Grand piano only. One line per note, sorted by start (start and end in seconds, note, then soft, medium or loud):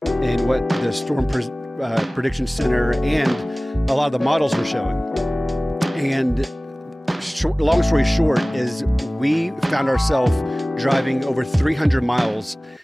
0.02 2.55 E3 medium
0.02 2.56 B3 medium
0.02 2.56 D4 medium
0.06 2.57 F#4 medium
0.06 2.58 G4 medium
2.58 4.47 A3 medium
2.58 4.48 C#4 medium
2.64 4.50 F#4 medium
4.20 4.50 C#5 medium
4.50 5.15 A3 medium
4.50 5.15 C#4 medium
4.50 5.16 E4 medium
4.50 4.68 E5 medium
4.71 4.81 F#5 medium
4.83 5.13 F#5 medium
5.11 7.65 E3 medium
5.11 7.65 B3 medium
5.11 7.66 F#4 medium
5.16 7.67 G4 medium
5.16 7.68 D5 medium
7.68 10.21 A2 medium
7.68 10.22 A3 medium
7.68 10.23 C#4 medium
7.73 10.23 E4 medium
7.73 9.60 E5 medium
9.79 9.94 B5 medium
9.79 9.93 E6 medium
9.94 10.11 G5 medium
9.94 10.11 C#6 medium
10.11 10.42 E5 medium
10.11 10.42 A5 medium
10.23 12.76 E3 medium
10.23 12.77 B3 medium
10.23 12.77 D4 medium
10.27 12.77 F#4 medium
10.27 12.77 G4 medium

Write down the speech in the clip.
in what the Storm Pre- uh, Prediction Center and a lot of the models were showing. And short, long story short is we found ourselves driving over 300 miles